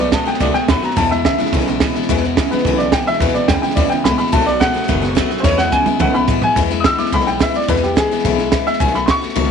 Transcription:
Already playing: B1 B2 F#3
0.00 A3 B3 F#4 D5
0.12 B2 D#3 G#3 A3 B3 F#4 A5, kick, snare, hi-hat pedal
0.26 A3 B3 F#4 G5, muted upright bass stroke, snare
0.34 snare
0.40 C#2 B2 D#3 G#3 A3 B3 F#4 D5, kick, snare
0.54 A3 B3 F#4 G5, muted upright bass stroke, snare
0.68 D#2 B2 D#3 F#3 A3 B3 F#4 B5, kick, snare, hi-hat pedal
0.82 A3 B3 F#4 A#5, muted upright bass stroke, snare
0.90 snare
0.96 E2 B2 E3 G#3 B3 E4 A5, kick, snare
1.11 E3 G#3 B3 E4 E5, snare
1.24 E2 C#3 E3 G#3 B3 E4 E5, kick, snare, hi-hat pedal
1.38 E3 G#3 B3 E4, muted upright bass stroke, snare
1.46 snare
1.52 B1 E2 B2 C#3 E3 G#3 B3 E4, kick, snare
1.59 snare
1.66 E3 G#3 B3 E4, snare
1.80 E2 B2 E3 G#3 B3 E4, kick, snare, hi-hat pedal
1.95 E3 G#3 B3 E4, muted upright bass stroke, snare
2.02 snare
2.09 E2 B2 E3 G#3 B3 E4, kick, snare
2.17 snare
2.24 E3 G#3 B3 E4, snare
2.36 E2 C#3 E3 G#3 B3 E4, kick, snare, hi-hat pedal
2.51 E3 G#3 B3 E4 B4, muted upright bass stroke, snare
2.58 snare
2.64 B1 E2 B2 C#3 E3 G#3 B3 E4, kick, snare
2.78 G#3 B3 E4 D5, snare
2.82 E3
2.92 E2 B2 E3 G#3 B3 G5, kick, snare, hi-hat pedal
2.96 E4
3.06 E3 G#3 B3 E4 E5, muted upright bass stroke, snare
3.13 snare
3.20 E2 B2 E3 G#3 B3 E4 B4, kick, snare
3.28 snare
3.34 E3 G#3 B3 E4 D5, muted upright bass stroke, snare
3.48 E2 C#3 E3 G#3 B3 E4 G5, kick, snare, hi-hat pedal
3.62 E3 G#3 B3 E4 G5, muted upright bass stroke, snare
3.70 snare
3.75 D#2 E2 B2 C#3 E3 G#3 B3 E4 D5, kick, snare
3.90 E3 G#3 B3 E4 G5, muted upright bass stroke, snare
4.04 C#2 E2 B2 E3 G#3 B3 E4 B5, kick, snare, hi-hat pedal
4.17 E3 G#3 B3 E4 B5, muted upright bass stroke, snare
4.27 snare
4.32 B1 B2 D#3 F#3 A3 B3 F#4 A5, kick, snare
4.40 snare
4.46 A3 B3 F#4 D5, snare
4.60 B2 D#3 G#3 A3 B3 F#4 F#5, kick, snare, hi-hat pedal
4.74 A3 B3 F#4, muted upright bass stroke, snare
4.83 snare
4.88 F#1 B2 D#3 G#3 A3 B3 F#4, kick, snare
5.02 A3 B3 F#4, snare
5.15 B2 D#3 F#3 A3 B3 F#4, kick, snare, hi-hat pedal
5.30 A3 B3 F#4, muted upright bass stroke, snare
5.37 C5, snare
5.43 E2 B2 E3 G#3 B3 E4 C#5, kick, snare
5.57 E3 G#3 B3 E4 F#5, snare
5.72 E2 C#3 E3 G#3 B3 E4 G#5, kick, hi-hat pedal
5.86 E3 G#3 B3 E4, muted upright bass stroke, high tom
5.99 B1 E2 B2 C#3 E3 G#3 B3 E4 F#5, kick, mid tom
6.14 E3 G#3 B3 E4 B5
6.28 E2 B2 E3 G#3 B3 E4, kick, floor tom, hi-hat pedal
6.42 E3 G#3 B3 E4 G#5, muted upright bass stroke, floor tom
6.56 E2 B2 E3 G#3 B3 E4, kick, snare
6.70 E3 G#3 B3 E4, snare
6.80 D#6
6.84 E3 G#3 B3 E4 E6, kick, snare, hi-hat pedal
6.98 E3 G#3 B3 E4 D6, muted upright bass stroke, snare
7.05 snare
7.12 B1 E2 B2 E3 G#3 B3 E4 B5, kick, snare
7.20 snare
7.26 E3 G#3 B3 E4 G5, snare
7.39 E3 G#3 B3 E4 E5, kick, snare, hi-hat pedal
7.54 E3 G#3 B3 E4 D5, muted upright bass stroke, snare
7.61 snare
7.68 E2 B2 E3 G#3 B3 E4 B4, kick, snare
7.76 snare
7.83 E3 G#3 B3 E4 G4, snare
7.95 E3 G#3 B3 E4 G#4, kick, snare, hi-hat pedal
8.10 E3 G#3 B3 E4, muted upright bass stroke, snare
8.19 snare
8.24 B1 E2 B2 E3 G#3 B3 E4, kick, snare
8.38 E3 G#3 B3 E4, snare
8.52 E3 G#3 B3 E4, kick, snare, hi-hat pedal
8.66 E3 G#3 B3 E4 E5, muted upright bass stroke, snare
8.73 snare
8.80 B1 B2 D#3 A3 B3 F#4 G#5, kick, snare
8.87 snare
8.94 A3 B3 F#4 B5, snare
9.06 D#3 A3 B3 F#4 C6, kick, snare, hi-hat pedal
9.10 C#6
9.21 A3 B3 F#4, muted upright bass stroke, snare
9.29 snare
9.36 C#2 B2 D#3 A3 B3 F#4, kick, snare
9.43 snare

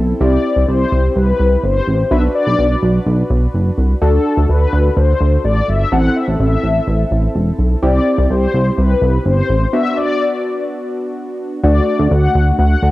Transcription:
Already playing: B1 C4 E4 A4
0.21 C2 C4 E4 G4 D5
0.56 C2
0.68 C2 C5
0.92 C2
1.16 C2 B4
1.40 C2
1.64 G1 C5
1.87 A1
2.11 B1 D4 F#4 B4 E5
2.35 D5
2.47 B1
2.59 B1
2.83 B1
3.06 B1
3.30 B1
3.54 F#1
3.78 C2
4.02 D2 D4 F#4 A4
4.37 D2
4.49 D2 B4
4.73 D2
4.97 D2 C5
5.21 D2
5.44 A1 D5
5.68 G1 E5
5.92 A1 C4 E4 A4 F#5
6.16 E5
6.28 A1
6.40 A1 E5
6.63 A1
6.87 A1
7.11 A1
7.35 E1
7.59 B1
7.82 C2 C4 E4 G4 D5
8.18 C2
8.30 C2 C5
8.54 C2
8.78 C2 B4
9.02 C2
9.26 G1 C5
9.49 A1
9.73 B3 D4 F#4 E5
9.97 D5
11.64 D2 A3 D4 F#4 D5
11.99 D2
12.11 D2 F#5
12.35 D2
12.59 D2 F#5
12.83 D2 A3 D4 F#4

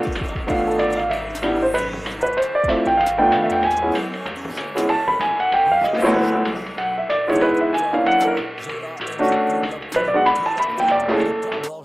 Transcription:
Already playing: G2
0.15 F2, kick, hi-hat pedal, ride
0.36 ride
0.47 E2 A3 B3 D4 F4 F5, kick, ride
0.68 A4
0.78 D2 D5, kick, hi-hat pedal, ride
0.97 F5, ride
1.10 C2 E5, kick, ride
1.42 A1 G3 B3 D4 E4, kick, hi-hat pedal, ride
1.62 C5
1.73 B1 B4, kick, ride
1.93 kick
2.05 C2, kick, hi-hat pedal, ride
2.23 B4
2.37 D2 C5, kick, ride
2.55 D5, muted upright bass stroke
2.68 F2 A3 C4 E4 F4 E5, kick, hi-hat pedal, ride
2.87 G5, ride
2.97 G2 F5, kick, ride
3.18 A3 B3 D4 F4 G5
3.31 F2 F5, kick, hi-hat pedal, ride
3.43 E5
3.51 G5, ride
3.62 A2 G#5, kick, ride
3.82 G#3 B3 C#4 E4
3.94 F#2, kick, hi-hat pedal, ride
4.14 ride
4.25 E2, kick, ride
4.45 kick
4.56 D2, kick, hi-hat pedal, ride
4.75 G#3 B3 C#4 E4, ride
4.88 C#2 A5, kick, ride
5.08 B5, kick
5.19 E2 G#5, kick, hi-hat pedal, ride
5.29 C#2
5.39 A1 F#5, ride
5.51 F2 G5, kick, ride
5.72 F5
5.81 C#2 D#5, hi-hat pedal
5.93 snare
6.02 D2 F#3 A3 B3 E4 C#5, snare
6.13 D2 B4, kick, crash
6.35 E4
6.45 C2, kick, hi-hat pedal, ride
6.66 ride
6.77 B1 F#5, kick, ride
6.98 E5
7.09 A1 D5, kick, hi-hat pedal, ride
7.28 G#3 B3 D#4 E4 C#5, ride
7.41 C#2 B4, kick, ride
7.61 E5
7.72 D#2 G#5, kick, hi-hat pedal, ride
7.92 A#3 C#4 D4 E4 F5, ride
8.05 F#2 F#5, kick, ride
8.22 A4
8.27 A#4
8.36 A#2, kick, hi-hat pedal, ride
8.58 ride
8.68 B2, kick, ride
9.00 A2, kick, hi-hat pedal, ride
9.19 A3 C#4 D4 F#4
9.31 D2, kick, ride
9.62 C#2, kick, hi-hat pedal, ride
9.82 ride
9.94 B1 B4, kick, ride
10.08 D5
10.13 G#3 B3 D4 F#4 F#5
10.25 G#1 B5, kick, hi-hat pedal, ride
10.44 A5, muted upright bass stroke, ride
10.57 G1 B5, kick, ride
10.68 snare
10.78 G5, snare
10.88 E1 D5, kick, hi-hat pedal, ride
11.08 A3 C#4 E4 G#4 A4, snare, ride
11.20 F#1, kick, ride
11.52 G#1, kick, hi-hat pedal, ride

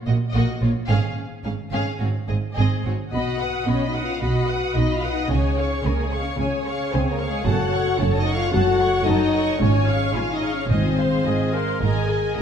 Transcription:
0.07 A#1 A#2 A#3 F#4 D#5
0.33 A#1 A#2 A#3 F#4 D#5
0.61 A#1 A#2 A#3 F4 C#5
0.88 G#1 G#2 C#4 G#4 F5
1.44 G#1 G#2 C#4 G#4 F5
1.72 G#1 G#2 C#4 G#4 F5
1.99 G#1 G#2 C4 F#4 C#5
2.28 G#1 G#2 C4 G#4 D#5
2.57 G#1 G#2 C4 G#4 D#5
2.85 G#1 G#2 C4 F#4 C#5
3.13 B1 B2 F#4 D#5 F#5 B5
3.41 B4 F#5 D#6
3.67 B1 B2 C#4 F#4 C#5 D#5 B5
3.87 D#4 D#5
3.95 B4 F#5 D#6
4.04 F4 F5
4.21 B1 B2 F#4 D#5 F#5 B5
4.49 B4 F#5 D#6
4.76 B1 B2 D#4 F#4 D#5 B5
4.94 F4 F5
5.03 B4 F#5 D#6
5.13 D#4 D#5
5.30 C#2 C#3 C#4 G#4 C#5 G#5
5.58 G#4 C#5 F5 C#6
5.84 C#2 C#3 A#3 G#4 A#4 C#5 G#5
6.02 G#3 G#4
6.12 G#4 C#5 F5 C#6
6.20 C#4 C#5
6.38 C#2 C#3 C#4 G#4 C#5 G#5
6.66 G#4 C#5 F5 C#6
6.91 C#2 C#3 C4 G#4 C5 C#5 G#5
7.10 A#3 A#4
7.18 G#4 C#5 F5 C#6
7.28 G#3 G#4
7.45 F#1 F#2 F#4 A4 C#5 F#5 A5
7.73 A4 C#5 F#5 C#6
7.99 F#1 F#2 C#4 A4 C#5 A5
8.17 D#4 D#5
8.26 A4 C#5 F#5 C#6
8.35 F4 F5
8.52 F#1 F#2 F#4 A4 C#5 F#5 A5
8.80 A4 C#5 F#5 C#6
9.06 F#1 F#2 D#4 A4 C#5 D#5 A5
9.34 A4 C#5 F#5 C#6
9.60 G#1 G#2 C#4 F4 C#5 G#5
9.88 G#4 F5 C#6
10.14 G#1 G#2 F4 C#5 F5 G#5
10.34 D#4 D#5
10.43 G#4 F5 C#6
10.54 C#4 C#5
10.69 G#1 G#2 C4 F4 C5 D#5 G#5
10.98 G#4 C5 F5 C6
11.25 G#1 G#2 F4 G#4 D#5 G#5
11.54 G#4 A#4 C5 F5 C6
11.81 G#1 G#2 G#4 A#4 D#5 G#5 A#5
12.08 G#4 A#4 D#5 G#5
12.36 G#1 G#2 D#4 A#4 D#5 A#5

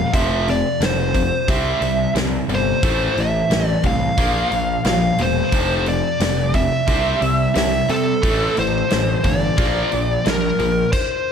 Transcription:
Already playing: A#2 F3 F5
0.14 F1 F2 C3 F3 E5, kick, open hi-hat
0.48 F2 C3 D5, open hi-hat
0.80 F1 F2 C3 C5, snare, open hi-hat
1.14 F2 C3, kick, open hi-hat
1.48 C2 C3 G3 C4 E5, kick, open hi-hat
1.81 C2 C3 G3, open hi-hat
2.14 C2 C3 G3, snare, open hi-hat
2.48 G1 C3 G3, open hi-hat
2.55 C5
2.83 A1 A2 E3 A3, kick, open hi-hat
3.17 A1 A2 E3 E5, open hi-hat
3.50 A1 A2 E3, snare, open hi-hat
3.67 D5
3.83 C2 A2 E3 F5, kick, open hi-hat
4.18 A#1 A#2 F3 A#3, kick, open hi-hat
4.52 A#1 A#2 F3, open hi-hat
4.85 A#1 A#2 F3 F5, snare, open hi-hat
5.18 E1 A#2 F3, open hi-hat
5.22 C5
5.51 F1 F2 C3 F3, kick, open hi-hat
5.86 F2 C3 D5, open hi-hat
6.20 F1 F2 C3, snare, open hi-hat
6.54 F2 C3 E5, kick, open hi-hat
6.88 C2 C3 G3 C4, kick, open hi-hat
7.21 C2 C3 G3, open hi-hat
7.54 C2 C3 G3 E5, snare, open hi-hat
7.89 C3 G3 A4, open hi-hat
8.23 A1 A2 E3 A3, kick, open hi-hat
8.57 A1 A2 E3 C5, open hi-hat
8.90 A1 A2 E3, snare, open hi-hat
9.24 G1 A2 E3 D5, kick, open hi-hat
9.57 A#1 A#2 F3 A#3, kick, open hi-hat
9.91 A#1 A#2 F3, open hi-hat
10.25 A#1 A#2 F3, snare, open hi-hat
10.30 A#4
10.59 A#1 A#2 F3, open hi-hat
10.92 C5, kick, crash

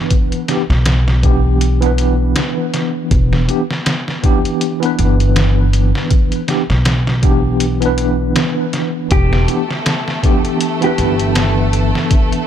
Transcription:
Already playing: E3 B3 D4 B4
0.10 kick, closed hi-hat
0.32 closed hi-hat
0.48 E3 B3 D4 G4, snare, closed hi-hat
0.70 B1, snare
0.86 snare, closed hi-hat
1.08 snare
1.23 E3 B3 D4 G4, kick, closed hi-hat
1.61 closed hi-hat
1.80 E3 B3 D4, closed hi-hat
1.86 B4
1.98 closed hi-hat
2.36 snare, closed hi-hat
2.74 snare, closed hi-hat
3.11 E1, kick, closed hi-hat
3.33 snare
3.48 E3 B3 D4 G4, closed hi-hat
3.71 snare
3.86 snare, closed hi-hat
4.08 snare
4.23 E3 B3 D4 G4, kick, closed hi-hat
4.45 closed hi-hat
4.61 closed hi-hat
4.80 E3 B3 D4, closed hi-hat
4.86 B4
4.99 G1, closed hi-hat
5.20 closed hi-hat
5.36 snare, closed hi-hat
5.73 closed hi-hat
5.95 snare
6.11 kick, closed hi-hat
6.32 closed hi-hat
6.48 E3 B3 D4 G4, snare, closed hi-hat
6.70 B1, snare
6.85 snare, closed hi-hat
7.07 snare
7.22 E3 B3 D4 G4, kick, closed hi-hat
7.60 closed hi-hat
7.80 E3 B3 D4, closed hi-hat
7.86 B4
7.98 closed hi-hat
8.36 snare, closed hi-hat
8.73 snare, closed hi-hat
9.11 E1 A3 G4 A4, kick, closed hi-hat
9.33 snare
9.47 E3 B3 D4 G4, closed hi-hat
9.71 snare
9.86 snare, closed hi-hat
10.08 snare
10.23 E3 B3 D4 G4, kick, closed hi-hat
10.45 closed hi-hat
10.61 closed hi-hat
10.81 E3 B3 D4 G4, closed hi-hat
10.86 B4
10.98 G1, closed hi-hat
11.20 closed hi-hat
11.35 snare, closed hi-hat
11.73 closed hi-hat
11.95 snare
12.11 kick, closed hi-hat
12.32 closed hi-hat

